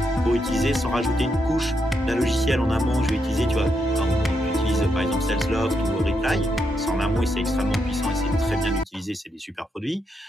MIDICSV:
0, 0, Header, 1, 5, 480
1, 0, Start_track
1, 0, Key_signature, 0, "minor"
1, 0, Tempo, 582524
1, 1102, Time_signature, 4, 2, 24, 8
1, 7278, End_track
2, 0, Start_track
2, 0, Title_t, "Ambient pad"
2, 0, Program_c, 0, 92
2, 0, Note_on_c, 0, 64, 89
2, 0, Note_on_c, 0, 76, 82
2, 0, Note_on_c, 0, 79, 81
2, 0, Note_on_c, 0, 83, 80
2, 1106, Note_on_c, 0, 57, 79
2, 1231, Note_on_c, 0, 69, 82
2, 1629, Note_on_c, 0, 72, 85
2, 2109, Note_off_c, 0, 64, 0
2, 2642, Note_off_c, 0, 79, 0
2, 2644, Note_off_c, 0, 83, 0
2, 4941, Note_off_c, 0, 72, 0
2, 4943, Note_on_c, 0, 64, 84
2, 4944, Note_off_c, 0, 57, 0
2, 5422, Note_on_c, 0, 79, 70
2, 5549, Note_on_c, 0, 83, 88
2, 5866, Note_off_c, 0, 69, 0
2, 7278, Note_off_c, 0, 64, 0
2, 7278, Note_off_c, 0, 76, 0
2, 7278, Note_off_c, 0, 79, 0
2, 7278, Note_off_c, 0, 83, 0
2, 7278, End_track
3, 0, Start_track
3, 0, Title_t, "Felt piano"
3, 0, Program_c, 1, 0
3, 0, Note_on_c, 1, 64, 78
3, 114, Note_off_c, 1, 64, 0
3, 140, Note_on_c, 1, 59, 86
3, 356, Note_off_c, 1, 59, 0
3, 382, Note_on_c, 1, 60, 78
3, 597, Note_off_c, 1, 60, 0
3, 618, Note_on_c, 1, 59, 85
3, 835, Note_off_c, 1, 59, 0
3, 862, Note_on_c, 1, 62, 81
3, 1077, Note_off_c, 1, 62, 0
3, 1101, Note_on_c, 1, 64, 92
3, 1531, Note_off_c, 1, 64, 0
3, 1580, Note_on_c, 1, 60, 84
3, 1796, Note_off_c, 1, 60, 0
3, 1824, Note_on_c, 1, 64, 77
3, 2038, Note_off_c, 1, 64, 0
3, 2063, Note_on_c, 1, 60, 88
3, 2277, Note_off_c, 1, 60, 0
3, 2302, Note_on_c, 1, 62, 74
3, 2517, Note_off_c, 1, 62, 0
3, 2542, Note_on_c, 1, 60, 79
3, 2757, Note_off_c, 1, 60, 0
3, 2781, Note_on_c, 1, 64, 85
3, 2996, Note_off_c, 1, 64, 0
3, 3018, Note_on_c, 1, 64, 102
3, 3450, Note_off_c, 1, 64, 0
3, 3502, Note_on_c, 1, 60, 86
3, 3717, Note_off_c, 1, 60, 0
3, 3741, Note_on_c, 1, 64, 85
3, 3957, Note_off_c, 1, 64, 0
3, 3978, Note_on_c, 1, 60, 89
3, 4195, Note_off_c, 1, 60, 0
3, 4220, Note_on_c, 1, 62, 76
3, 4436, Note_off_c, 1, 62, 0
3, 4463, Note_on_c, 1, 60, 84
3, 4677, Note_off_c, 1, 60, 0
3, 4701, Note_on_c, 1, 64, 79
3, 4916, Note_off_c, 1, 64, 0
3, 4942, Note_on_c, 1, 64, 98
3, 5372, Note_off_c, 1, 64, 0
3, 5423, Note_on_c, 1, 62, 84
3, 5637, Note_off_c, 1, 62, 0
3, 5664, Note_on_c, 1, 64, 84
3, 5878, Note_off_c, 1, 64, 0
3, 5902, Note_on_c, 1, 59, 88
3, 6117, Note_off_c, 1, 59, 0
3, 6144, Note_on_c, 1, 60, 82
3, 6358, Note_off_c, 1, 60, 0
3, 6385, Note_on_c, 1, 59, 88
3, 6598, Note_off_c, 1, 59, 0
3, 6628, Note_on_c, 1, 62, 79
3, 6840, Note_off_c, 1, 62, 0
3, 6867, Note_on_c, 1, 64, 101
3, 7278, Note_off_c, 1, 64, 0
3, 7278, End_track
4, 0, Start_track
4, 0, Title_t, "Sub bass"
4, 0, Program_c, 2, 38
4, 0, Note_on_c, 2, 31, 88
4, 310, Note_off_c, 2, 31, 0
4, 379, Note_on_c, 2, 28, 80
4, 788, Note_off_c, 2, 28, 0
4, 859, Note_on_c, 2, 35, 108
4, 1010, Note_off_c, 2, 35, 0
4, 1099, Note_on_c, 2, 33, 91
4, 1748, Note_off_c, 2, 33, 0
4, 1823, Note_on_c, 2, 36, 90
4, 3670, Note_off_c, 2, 36, 0
4, 3742, Note_on_c, 2, 36, 89
4, 4150, Note_off_c, 2, 36, 0
4, 4220, Note_on_c, 2, 31, 99
4, 4629, Note_off_c, 2, 31, 0
4, 4701, Note_on_c, 2, 33, 94
4, 4851, Note_off_c, 2, 33, 0
4, 4939, Note_on_c, 2, 28, 93
4, 5588, Note_off_c, 2, 28, 0
4, 5660, Note_on_c, 2, 31, 92
4, 7278, Note_off_c, 2, 31, 0
4, 7278, End_track
5, 0, Start_track
5, 0, Title_t, "Drums"
5, 19, Note_on_c, 9, 82, 42
5, 102, Note_off_c, 9, 82, 0
5, 139, Note_on_c, 9, 36, 103
5, 140, Note_on_c, 9, 82, 30
5, 221, Note_off_c, 9, 36, 0
5, 223, Note_off_c, 9, 82, 0
5, 379, Note_on_c, 9, 82, 71
5, 461, Note_off_c, 9, 82, 0
5, 500, Note_on_c, 9, 45, 74
5, 500, Note_on_c, 9, 82, 42
5, 583, Note_off_c, 9, 45, 0
5, 583, Note_off_c, 9, 82, 0
5, 619, Note_on_c, 9, 36, 106
5, 621, Note_on_c, 9, 26, 94
5, 621, Note_on_c, 9, 82, 29
5, 701, Note_off_c, 9, 36, 0
5, 703, Note_off_c, 9, 26, 0
5, 703, Note_off_c, 9, 82, 0
5, 862, Note_on_c, 9, 82, 72
5, 945, Note_off_c, 9, 82, 0
5, 980, Note_on_c, 9, 82, 40
5, 1063, Note_off_c, 9, 82, 0
5, 1099, Note_on_c, 9, 36, 110
5, 1101, Note_on_c, 9, 82, 30
5, 1182, Note_off_c, 9, 36, 0
5, 1183, Note_off_c, 9, 82, 0
5, 1340, Note_on_c, 9, 82, 77
5, 1422, Note_off_c, 9, 82, 0
5, 1461, Note_on_c, 9, 82, 42
5, 1544, Note_off_c, 9, 82, 0
5, 1580, Note_on_c, 9, 36, 104
5, 1583, Note_on_c, 9, 26, 98
5, 1583, Note_on_c, 9, 45, 71
5, 1583, Note_on_c, 9, 82, 34
5, 1662, Note_off_c, 9, 36, 0
5, 1666, Note_off_c, 9, 26, 0
5, 1666, Note_off_c, 9, 45, 0
5, 1666, Note_off_c, 9, 82, 0
5, 1822, Note_on_c, 9, 82, 70
5, 1905, Note_off_c, 9, 82, 0
5, 1946, Note_on_c, 9, 82, 42
5, 2028, Note_off_c, 9, 82, 0
5, 2060, Note_on_c, 9, 36, 104
5, 2063, Note_on_c, 9, 82, 32
5, 2142, Note_off_c, 9, 36, 0
5, 2145, Note_off_c, 9, 82, 0
5, 2185, Note_on_c, 9, 45, 69
5, 2267, Note_off_c, 9, 45, 0
5, 2303, Note_on_c, 9, 82, 77
5, 2386, Note_off_c, 9, 82, 0
5, 2423, Note_on_c, 9, 82, 43
5, 2505, Note_off_c, 9, 82, 0
5, 2540, Note_on_c, 9, 36, 111
5, 2544, Note_on_c, 9, 26, 100
5, 2544, Note_on_c, 9, 82, 31
5, 2622, Note_off_c, 9, 36, 0
5, 2627, Note_off_c, 9, 26, 0
5, 2627, Note_off_c, 9, 82, 0
5, 2782, Note_on_c, 9, 45, 66
5, 2782, Note_on_c, 9, 82, 73
5, 2864, Note_off_c, 9, 45, 0
5, 2864, Note_off_c, 9, 82, 0
5, 2905, Note_on_c, 9, 82, 42
5, 2987, Note_off_c, 9, 82, 0
5, 3020, Note_on_c, 9, 36, 107
5, 3024, Note_on_c, 9, 82, 31
5, 3103, Note_off_c, 9, 36, 0
5, 3106, Note_off_c, 9, 82, 0
5, 3263, Note_on_c, 9, 82, 77
5, 3346, Note_off_c, 9, 82, 0
5, 3382, Note_on_c, 9, 45, 64
5, 3382, Note_on_c, 9, 82, 43
5, 3465, Note_off_c, 9, 45, 0
5, 3465, Note_off_c, 9, 82, 0
5, 3500, Note_on_c, 9, 36, 110
5, 3504, Note_on_c, 9, 26, 104
5, 3504, Note_on_c, 9, 82, 32
5, 3583, Note_off_c, 9, 36, 0
5, 3586, Note_off_c, 9, 26, 0
5, 3586, Note_off_c, 9, 82, 0
5, 3744, Note_on_c, 9, 82, 76
5, 3827, Note_off_c, 9, 82, 0
5, 3864, Note_on_c, 9, 82, 47
5, 3946, Note_off_c, 9, 82, 0
5, 3980, Note_on_c, 9, 36, 104
5, 3982, Note_on_c, 9, 45, 69
5, 3982, Note_on_c, 9, 82, 31
5, 4063, Note_off_c, 9, 36, 0
5, 4064, Note_off_c, 9, 45, 0
5, 4064, Note_off_c, 9, 82, 0
5, 4221, Note_on_c, 9, 82, 78
5, 4304, Note_off_c, 9, 82, 0
5, 4341, Note_on_c, 9, 82, 46
5, 4423, Note_off_c, 9, 82, 0
5, 4460, Note_on_c, 9, 36, 122
5, 4461, Note_on_c, 9, 26, 103
5, 4461, Note_on_c, 9, 82, 34
5, 4542, Note_off_c, 9, 36, 0
5, 4543, Note_off_c, 9, 26, 0
5, 4543, Note_off_c, 9, 82, 0
5, 4578, Note_on_c, 9, 45, 66
5, 4661, Note_off_c, 9, 45, 0
5, 4701, Note_on_c, 9, 82, 74
5, 4783, Note_off_c, 9, 82, 0
5, 4822, Note_on_c, 9, 82, 43
5, 4905, Note_off_c, 9, 82, 0
5, 4939, Note_on_c, 9, 36, 115
5, 4940, Note_on_c, 9, 82, 33
5, 5022, Note_off_c, 9, 36, 0
5, 5022, Note_off_c, 9, 82, 0
5, 5179, Note_on_c, 9, 45, 63
5, 5179, Note_on_c, 9, 82, 76
5, 5261, Note_off_c, 9, 45, 0
5, 5261, Note_off_c, 9, 82, 0
5, 5301, Note_on_c, 9, 82, 44
5, 5383, Note_off_c, 9, 82, 0
5, 5419, Note_on_c, 9, 36, 111
5, 5421, Note_on_c, 9, 26, 101
5, 5421, Note_on_c, 9, 82, 34
5, 5501, Note_off_c, 9, 36, 0
5, 5503, Note_off_c, 9, 26, 0
5, 5503, Note_off_c, 9, 82, 0
5, 5660, Note_on_c, 9, 82, 77
5, 5742, Note_off_c, 9, 82, 0
5, 5780, Note_on_c, 9, 45, 67
5, 5780, Note_on_c, 9, 82, 45
5, 5862, Note_off_c, 9, 45, 0
5, 5862, Note_off_c, 9, 82, 0
5, 5898, Note_on_c, 9, 36, 113
5, 5901, Note_on_c, 9, 82, 31
5, 5981, Note_off_c, 9, 36, 0
5, 5984, Note_off_c, 9, 82, 0
5, 6141, Note_on_c, 9, 82, 73
5, 6223, Note_off_c, 9, 82, 0
5, 6261, Note_on_c, 9, 82, 44
5, 6343, Note_off_c, 9, 82, 0
5, 6378, Note_on_c, 9, 36, 120
5, 6379, Note_on_c, 9, 26, 103
5, 6379, Note_on_c, 9, 45, 64
5, 6379, Note_on_c, 9, 82, 33
5, 6461, Note_off_c, 9, 36, 0
5, 6462, Note_off_c, 9, 26, 0
5, 6462, Note_off_c, 9, 45, 0
5, 6462, Note_off_c, 9, 82, 0
5, 6617, Note_on_c, 9, 82, 82
5, 6699, Note_off_c, 9, 82, 0
5, 6737, Note_on_c, 9, 82, 44
5, 6819, Note_off_c, 9, 82, 0
5, 6857, Note_on_c, 9, 36, 116
5, 6858, Note_on_c, 9, 82, 32
5, 6940, Note_off_c, 9, 36, 0
5, 6940, Note_off_c, 9, 82, 0
5, 6978, Note_on_c, 9, 45, 60
5, 7060, Note_off_c, 9, 45, 0
5, 7099, Note_on_c, 9, 82, 80
5, 7181, Note_off_c, 9, 82, 0
5, 7220, Note_on_c, 9, 82, 43
5, 7278, Note_off_c, 9, 82, 0
5, 7278, End_track
0, 0, End_of_file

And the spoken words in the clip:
pour utiliser, sans rajouter une couche d'un logiciel en amont que je vais utiliser, tu vois, quand, quand tu utilises par exemple SalesLoft ou Reply, c'est en amont et c'est extrêmement puissant et c'est très bien utilisé, c'est des super produits.